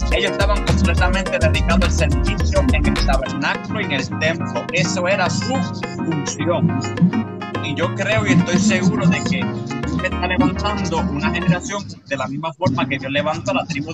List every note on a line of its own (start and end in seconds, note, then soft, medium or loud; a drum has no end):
0.00 0.15 A#1 loud
0.00 3.22 C#3 medium
0.00 0.23 G#3 loud
0.00 0.65 G#3 medium
0.00 0.67 A#3 medium
0.00 0.24 C4 medium
0.00 0.24 C#4 medium
0.00 0.24 F4 loud
0.00 0.67 F4 loud
0.11 0.20 A#4 medium
0.11 cross-stick medium
0.11 low bongo medium
0.11 shaker medium
0.27 0.46 G#3 medium
0.27 0.46 C4 medium
0.27 0.46 C#4 medium
0.27 0.46 F4 medium
0.27 0.36 F#4 medium
0.27 0.35 A#4 medium
0.27 1.00 D#5 loud
0.27 shaker medium
0.40 kick medium
0.40 high bongo medium
0.40 shaker medium
0.56 0.74 G#3 medium
0.56 0.74 C4 medium
0.56 0.68 C#4 medium
0.56 0.68 F4 medium
0.56 0.65 F4 medium
0.56 0.64 G#4 medium
0.56 shaker medium
0.69 1.10 D#2 loud
0.69 0.95 G3 loud
0.69 3.23 G3 medium
0.69 3.23 A#3 medium
0.69 0.95 A#3 medium
0.69 0.95 C#4 medium
0.69 3.23 D#4 loud
0.69 0.96 F4 loud
0.69 cross-stick medium
0.69 clap medium
0.84 0.93 A#4 medium
0.84 0.93 C#5 medium
0.84 high bongo medium
0.84 low bongo medium
0.84 shaker medium
0.97 1.17 G3 loud
0.97 1.18 A#3 medium
0.97 1.18 C#4 medium
0.97 1.18 F4 loud
0.97 1.07 A#4 medium
0.97 1.07 C#5 medium
0.97 1.28 C#5 loud
0.97 kick loud
0.97 low conga medium
0.97 shaker medium
1.14 shaker medium
1.26 1.36 D#4 medium
1.26 1.36 G4 medium
1.26 2.08 D#5 loud
1.26 cross-stick loud
1.26 shaker medium
1.41 1.62 F2 loud
1.41 1.60 G3 medium
1.41 1.60 A#3 medium
1.41 1.60 C#4 medium
1.41 1.60 F4 medium
1.41 shaker medium
1.54 1.73 G4 medium
1.54 1.72 A#4 medium
1.54 kick loud
1.54 high bongo medium
1.54 low conga medium
1.54 shaker medium
1.70 kick loud
1.70 cross-stick loud
1.70 shaker medium
1.83 2.24 D#2 loud
1.83 2.03 G3 medium
1.83 2.03 A#3 medium
1.83 2.03 C#4 medium
1.83 2.03 F4 medium
1.83 clap medium
1.83 low bongo medium
1.98 low bongo loud
1.98 shaker medium
2.11 2.52 G3 loud
2.11 2.52 A#3 medium
2.11 2.52 C#4 medium
2.11 2.52 F4 loud
2.11 kick loud
2.11 low conga medium
2.11 shaker medium
2.27 2.36 D#4 medium
2.27 2.35 G4 medium
2.27 shaker medium
2.40 2.51 D#2 medium
2.40 cross-stick medium
2.40 high bongo medium
2.40 low bongo medium
2.56 2.65 C#2 medium
2.56 2.74 G3 medium
2.56 2.74 A#3 medium
2.56 2.74 C#4 medium
2.56 2.75 F4 medium
2.56 2.64 G4 medium
2.56 2.64 A#4 medium
2.56 shaker medium
2.69 2.89 D#2 loud
2.69 kick loud
2.69 cross-stick loud
2.69 high bongo medium
2.69 shaker medium
2.84 3.03 G3 medium
2.84 3.03 A#3 medium
2.84 3.03 C#4 medium
2.84 2.93 D#4 medium
2.84 3.03 F4 medium
2.84 2.92 G4 medium
2.84 shaker medium
2.97 3.18 G1 loud
2.97 3.08 A#4 medium
2.97 3.07 C#5 medium
2.97 cross-stick medium
2.97 clap medium
3.13 high bongo medium
3.13 low bongo medium
3.13 shaker medium
3.26 3.66 G#2 medium
3.26 7.79 C3 medium
3.26 3.66 F#3 medium
3.26 7.79 F#3 medium
3.26 9.79 G#3 medium
3.26 3.66 A#3 medium
3.26 3.67 C4 medium
3.26 5.52 D#4 medium
3.26 3.67 D#4 medium
3.26 3.36 G#4 medium
3.26 3.36 C5 loud
3.55 3.65 F4 medium
3.55 3.64 G#4 medium
3.55 cross-stick medium
3.70 4.08 G#2 medium
3.70 4.08 F#3 medium
3.70 4.09 A#3 medium
3.70 4.09 C4 medium
3.70 4.09 D#4 medium
3.83 4.01 F#4 medium
3.83 4.01 A#4 medium
3.99 cross-stick medium
4.11 4.38 G#2 medium
4.11 4.38 F#3 medium
4.11 4.38 A#3 medium
4.11 4.38 C4 medium
4.11 4.38 D#4 medium
4.40 4.81 G#2 medium
4.40 4.81 F#3 medium
4.40 4.81 A#3 medium
4.40 4.81 C4 medium
4.40 4.81 D#4 loud
4.56 4.64 F4 medium
4.56 4.64 G#4 medium
4.69 cross-stick medium
4.84 5.03 G#2 medium
4.84 5.03 F#3 medium
4.84 5.03 A#3 medium
4.84 5.03 C4 medium
4.84 5.03 D#4 medium
4.84 4.93 F#4 medium
4.84 4.92 A#4 medium
5.13 5.22 F4 soft
5.13 5.21 G#4 medium
5.26 5.46 G#2 medium
5.26 5.46 F#3 medium
5.26 5.46 A#3 medium
5.26 5.46 C4 medium
5.26 5.46 D#4 medium
5.26 cross-stick medium
5.42 5.50 G#4 medium
5.42 5.50 C5 medium
5.54 5.95 G#2 medium
5.54 5.95 F#3 medium
5.54 5.95 A#3 medium
5.54 5.95 C4 medium
5.54 5.95 D#4 loud
5.54 7.81 F4 medium
5.54 5.65 G#4 medium
5.54 5.64 C5 medium
5.83 5.93 F4 medium
5.83 5.93 G#4 medium
5.83 cross-stick medium
5.98 6.37 G#2 medium
5.98 6.37 F#3 medium
5.98 6.37 A#3 medium
5.98 6.37 C4 medium
5.98 6.37 D#4 medium
6.12 6.30 F#4 medium
6.12 6.29 A#4 medium
6.27 cross-stick medium
6.40 6.67 G#2 medium
6.40 6.67 F#3 medium
6.40 6.67 A#3 medium
6.40 6.67 C4 medium
6.40 6.67 D#4 medium
6.69 7.09 G#2 medium
6.69 7.09 F#3 medium
6.69 7.09 A#3 medium
6.69 7.10 C4 medium
6.69 7.10 D#4 loud
6.84 6.93 F4 medium
6.84 6.92 G#4 medium
6.97 cross-stick medium
7.13 7.31 G#2 medium
7.13 7.31 F#3 medium
7.13 7.31 A#3 medium
7.13 7.32 C4 medium
7.13 7.32 D#4 medium
7.13 7.22 F#4 medium
7.13 7.21 A#4 medium
7.42 7.50 F4 medium
7.42 7.49 G#4 medium
7.54 7.75 G#2 medium
7.54 7.75 F#3 medium
7.54 7.75 A#3 medium
7.54 7.75 C4 medium
7.54 7.75 D#4 medium
7.54 7.65 G#4 medium
7.54 7.64 C5 medium
7.54 cross-stick medium
7.83 8.24 A#2 medium
7.83 11.71 C#3 medium
7.83 8.24 G#3 medium
7.83 11.71 A#3 medium
7.83 8.24 C4 medium
7.83 8.24 C#4 medium
7.83 8.24 F4 loud
7.83 9.81 F4 medium
7.83 7.93 A#4 medium
7.83 7.93 C#5 loud
8.12 8.22 F4 medium
8.12 8.21 G#4 medium
8.12 cross-stick loud
8.27 8.66 A#2 medium
8.27 8.66 G#3 medium
8.27 8.66 C4 medium
8.27 8.66 C#4 medium
8.27 8.66 F4 medium
8.40 8.58 F4 medium
8.40 8.58 A#4 medium
8.56 cross-stick medium
8.68 8.95 A#2 medium
8.68 8.95 G#3 medium
8.68 8.95 C4 medium
8.68 8.95 C#4 medium
8.68 8.96 F4 medium
8.97 9.38 A#2 medium
8.97 9.38 G#3 medium
8.97 9.38 C4 medium
8.97 9.38 C#4 medium
8.97 9.38 F4 loud
9.13 9.22 F4 medium
9.13 9.21 G#4 medium
9.26 cross-stick medium
9.41 9.60 A#2 medium
9.41 9.60 G#3 medium
9.41 9.60 C4 medium
9.41 9.60 C#4 medium
9.41 9.60 F4 medium
9.41 9.50 F#4 medium
9.41 9.50 A#4 medium
9.71 9.79 F4 medium
9.71 9.78 G#4 medium
9.83 10.03 D#2 medium
9.83 10.03 G3 medium
9.83 11.71 G3 medium
9.83 10.03 A#3 medium
9.83 10.03 C#4 medium
9.83 11.71 D#4 medium
9.83 10.03 F4 medium
9.83 cross-stick medium
9.99 10.08 C5 medium
9.99 10.07 D#5 medium
10.11 10.52 D#2 medium
10.11 10.52 G3 medium
10.11 10.52 A#3 medium
10.11 10.52 C#4 medium
10.11 10.52 F4 loud
10.11 10.22 A#4 medium
10.11 10.21 D#5 medium
10.41 10.51 A#4 medium
10.41 10.50 C#5 medium
10.56 10.94 D#2 medium
10.56 10.94 G3 medium
10.56 10.94 A#3 medium
10.56 10.95 C#4 medium
10.56 10.95 F4 medium
10.69 10.87 G4 medium
10.69 10.86 A#4 medium
10.97 11.24 D#2 medium
10.97 11.24 G3 medium
10.97 11.24 A#3 medium
10.97 11.24 C#4 medium
10.97 11.24 F4 medium
11.26 11.67 D#2 medium
11.26 11.67 G3 medium
11.26 11.67 A#3 medium
11.26 11.67 C#4 medium
11.26 11.67 F4 loud
11.42 11.50 A#4 medium
11.42 11.50 C#5 medium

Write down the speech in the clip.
Ellos estaban completamente dedicados al servicio en el tabernáculo y en el templo. Eso era su función y yo creo y estoy seguro de que Dios está levantando una generación de la misma forma que Dios levantó a la tribu